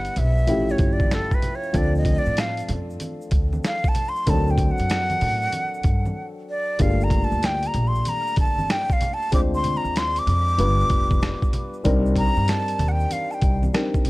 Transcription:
Already playing: G3 B3 D4 E4 B4 F#5
0.05 closed hi-hat, shaker
0.16 B1 E5, closed hi-hat, low conga, shaker
0.37 shaker
0.47 A1 F3 A3 C#4 E4 G4, closed hi-hat, high conga, shaker
0.69 C#5, shaker
0.78 G1, kick, closed hi-hat, shaker
0.93 D5
1.00 kick, high conga, shaker
1.11 A4, snare, closed hi-hat, shaker
1.31 B4, kick, shaker
1.42 closed hi-hat, low conga, shaker
1.55 C#5
1.63 shaker
1.73 D2 F3 A3 C4 D4 A4, kick, closed hi-hat, shaker
1.77 D5
1.95 D#5, shaker
2.05 kick, closed hi-hat, low conga, shaker
2.19 D5
2.26 A2, shaker
2.37 F5, snare, closed hi-hat, shaker
2.57 closed hi-hat, shaker
2.69 F2, closed hi-hat, low conga, shaker
2.90 shaker
3.00 closed hi-hat, high conga, shaker
3.21 shaker
3.31 D2, kick, closed hi-hat, shaker
3.53 high conga, shaker
3.64 F5, snare, closed hi-hat, shaker
3.84 kick, shaker
3.88 A5
3.95 closed hi-hat, low conga, shaker
4.09 C6
4.16 shaker
4.26 D2 D#3 C4 D4 A4 A#4 A5, kick, closed hi-hat, shaker
4.33 F#3
4.47 G5, shaker
4.58 kick, closed hi-hat, low conga, shaker
4.71 F#5
4.78 F#2, closed hi-hat, shaker
4.89 snare, closed hi-hat, shaker
5.10 closed hi-hat, high conga, shaker
5.21 A2, open hi-hat, low conga, shaker
5.42 shaker
5.52 closed hi-hat, high conga, shaker
5.74 shaker
5.83 G2, kick, closed hi-hat, shaker
6.06 high conga, shaker
6.50 D5
6.79 G1 G3 A#3 D4 F4 G#4 F5, kick, closed hi-hat, shaker
6.87 A3
7.01 A#5, shaker
7.10 kick, closed hi-hat, low conga, shaker
7.24 A5
7.32 D2, shaker
7.43 G5, snare, closed hi-hat, shaker
7.63 closed hi-hat, shaker
7.67 A#5
7.74 A#1, closed hi-hat, low conga, shaker
7.88 C6
7.95 shaker
8.05 A#5, closed hi-hat, high conga, shaker
8.27 shaker
8.36 G1 A5, kick, closed hi-hat, shaker
8.58 high conga, shaker
8.69 G5, snare, closed hi-hat, shaker
8.90 F5, kick, shaker
9.01 closed hi-hat, low conga, shaker
9.14 A5
9.22 shaker
9.32 D2 G#3 C4 D4 F4 C5 D6, kick, closed hi-hat, shaker
9.54 C6, shaker
9.64 closed hi-hat, low conga, shaker
9.77 A#5
9.84 D#2, shaker
9.96 C6, snare, closed hi-hat, shaker
10.16 D6, closed hi-hat, shaker
10.27 F2, closed hi-hat, low conga, shaker
10.48 shaker
10.58 G1 G3 B3 D4 F4 B4, closed hi-hat, high conga, shaker
10.80 shaker
10.90 F1, kick, closed hi-hat, shaker
11.11 kick, high conga, shaker
11.22 snare, closed hi-hat, shaker
11.42 kick, shaker
11.53 closed hi-hat, low conga, shaker
11.74 shaker
11.84 C2 G3 C4 D4 D#4 A#4, kick, closed hi-hat, shaker
12.06 shaker
12.16 A#5, kick, closed hi-hat, low conga, shaker
12.36 G2, shaker
12.48 A5, snare, closed hi-hat, shaker
12.68 closed hi-hat, shaker
12.79 D#2, closed hi-hat, low conga, shaker
12.88 F#5 G5
13.00 shaker
13.11 F5, closed hi-hat, high conga, shaker
13.31 G5 A5, shaker
13.42 C2, kick, closed hi-hat, shaker
13.63 high conga, shaker
13.73 G3 C4 D4 D#4 A#4, snare, closed hi-hat, shaker
13.94 kick, shaker
14.05 closed hi-hat, low conga, shaker

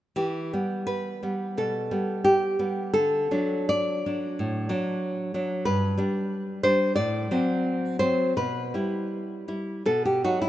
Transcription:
0.16 E3 G4
0.53 G3 B3
0.87 B4
1.23 G3 B3
1.57 B2 A4
1.91 G3 B3
2.24 G4
2.59 G3 B3
2.94 D3 A4
3.31 F#3 D4
3.69 D5
4.06 F#3 D4
4.39 A2
4.69 F#3 D4
5.34 F#3 D4
5.65 G2 B4
5.98 G3 D4
6.63 G3 D4 C5
6.96 A2 D5
7.31 F#3 C4
7.99 F#3 C4 C5
8.37 B2 B4
8.74 G3 E4
9.48 G3 E4
9.86 B2 A4
10.05 G4
10.24 F#3 D#4 F#4
10.42 E4

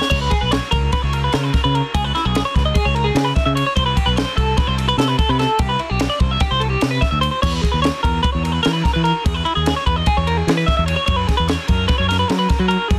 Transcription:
0.00 C#5, snare
0.10 C#2 C#5, kick, crash
0.21 B4
0.30 G#4, kick, ride
0.41 B1 B4
0.51 C#5, snare, ride
0.71 C#2 A#4, kick, ride
0.92 B4, kick, snare, ride
1.02 C#2 C#5
1.13 A#4, ride
1.24 B4
1.32 C#3 A#4, snare, ride
1.44 B4
1.53 A#4, kick, snare, ride
1.64 C#3 B4
1.75 A#4, ride
1.94 C#2 G#4, kick, ride
2.04 B4
2.15 E4, snare, ride
2.25 B1 G#4
2.35 snare, ride
2.45 C#5
2.55 C#2 B4, kick, snare, ride
2.65 D#5
2.74 G#4, kick, ride
2.85 C#2 C#5
2.95 A#4, ride
3.04 G#4
3.15 C#3, snare, ride
3.25 B4
3.36 E5, kick, snare, ride
3.46 C#3 E5
3.55 C#5, ride
3.66 C#5
3.76 C2 C5, kick, ride
3.86 B4
3.96 G4, kick, ride
4.06 B1 B4
4.16 C5, snare, ride
4.37 C2 A4, kick, ride
4.57 B4, kick, snare, ride
4.67 C2 C5
4.78 A4, ride
4.89 B4
4.98 C3 A4, snare, ride
5.08 B4
5.19 A4, kick, ride
5.29 C3 B4
5.39 A4, snare, ride
5.59 C2 G4, kick, ride
5.69 B4
5.79 E4, ride
5.90 B1 G4
5.99 snare, ride
6.10 D5
6.20 C2 C5, kick, ride
6.31 E5
6.40 G4, kick, snare, ride
6.51 C2 C5
6.60 A4, ride
6.70 G4
6.81 C3, snare, ride
6.91 B4
7.01 E5, kick, snare, ride
7.11 D2 E5
7.21 C5, ride
7.31 C5
7.42 E2 C#5, kick, crash
7.51 B4
7.62 G#4, kick, ride
7.72 D#2 B4
7.82 C#5, snare, ride
8.03 E2 A#4, kick, ride
8.23 B4, kick, ride
8.32 E2 C#5
8.44 A#4, ride
8.52 B4
8.63 E3 A#4, snare, ride
8.73 B4
8.84 A#4, kick, snare, ride
8.94 E3 B4
9.04 A#4, ride
9.24 E2 G#4, kick, ride
9.34 B4
9.45 E4, ride
9.55 D#2 G#4
9.66 snare, ride
9.76 C#5
9.86 E2 B4, kick, ride
9.96 D#5
10.06 G#4, kick, ride
10.17 E2 C#5
10.27 A#4, ride
10.38 G#4
10.47 E3, snare, ride
10.57 B4
10.66 E5, kick, snare, ride
10.77 E2 E5
10.86 C#5, ride
10.96 C#5
11.06 F#2 C#5, kick, ride
11.16 B4
11.28 G#4, kick, snare, ride
11.37 E2 B4
11.48 C#5, snare, ride
11.68 F#2 A#4, kick, ride
11.88 B4, kick, snare, ride
11.98 F#2 C#5
12.09 A#4, snare, ride
12.19 B4
12.28 F#3 A#4, snare, ride
12.39 B4
12.49 A#4, kick, snare, ride
12.59 F#3 B4
12.68 A#4, ride
12.88 F#2 G#4, kick, ride

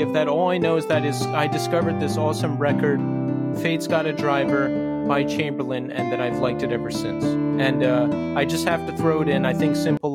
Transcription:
Already playing: G3 C4 B4
0.02 muted steel-string acoustic guitar stroke
0.62 A4
0.92 B2 G4
1.21 G4
1.52 F4
1.80 G2 G4
2.10 A2
2.39 B2
2.68 C3 E3 G3 D4 E4
2.99 E4
3.28 D4
3.56 muted steel-string acoustic guitar stroke
3.89 D4
4.19 E4
4.44 D2 D4
4.75 A3
5.05 A3
5.36 muted steel-string acoustic guitar stroke
5.98 F4
6.30 D2 D4
6.63 D4
6.95 E4
7.22 D3 D4
7.53 A3
7.83 D4
8.11 E2 E4
8.71 G4
8.99 E3 G4
9.31 G3
9.59 D4
9.88 D2 D3 A3

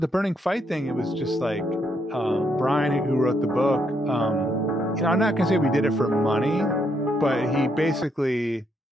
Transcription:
0.51 E4 A4 F#5
0.87 F#3 A3 C#4 E4 G#4
0.98 F#3 A3 C#4 E4 G#4
1.22 A4
1.59 F#3 A3 C#4 E4 G#4
1.83 F#3 A3 C#4 E4 G#4
2.17 D4 F#4 G#4 E5
2.30 F#3 B3 D4 E4 G#4
2.78 F#3 B3 D4 E4 G#4
2.88 F#3 B3 D4 E4 G#4
3.49 F#3 B3 D4 E4 G#4
3.73 F#3 B3 D4 E4 G#4
4.21 F#3 A3 C#4 E4 G#4
4.32 A3 E4 F#5
4.68 F#3 A3 C#4 E4 G#4
4.79 F#3 A3 C#4 E4 G#4
5.03 A4
5.40 F#3 A3 C#4 E4 G#4
5.64 F#3 A3 C#4 E4 G#4
5.99 D4 G#4 E5
6.11 F#3 B3 D4 E4 G#4
6.59 F#3 B3 D4 E4 G#4
6.69 F#3 B3 D4 E4 G#4
7.07 G#4
7.30 F#3 B3 D4 E4 G#4
7.54 F#3 B3 D4 E4 G#4

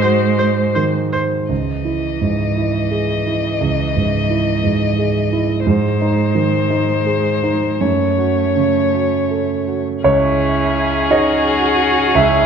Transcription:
Already playing: G#2 G#3 C5
0.01 F#4 C5
0.39 C5
0.75 D#3 C5
1.13 C5
1.48 C#2 E3 D#5
1.85 E4
2.21 G#2
2.57 E4
2.91 G#4
3.27 E4
3.61 C#2
3.96 G#2
4.30 E4
4.64 G#2
4.99 G#4
5.33 E4
5.66 G#2 G#3 C5
6.02 D#4
6.35 D#3
6.70 D#4
7.06 G#4
7.43 D#4
7.80 F#2 A3 C#5
8.18 F#4
8.56 C#3
8.94 F#4
9.31 A4
9.67 F#4
10.04 C#2 C#4 E4 G#4 C#5
11.11 D#4 F#4 G#4 C#5 D#5
12.15 C#2 E4 E5

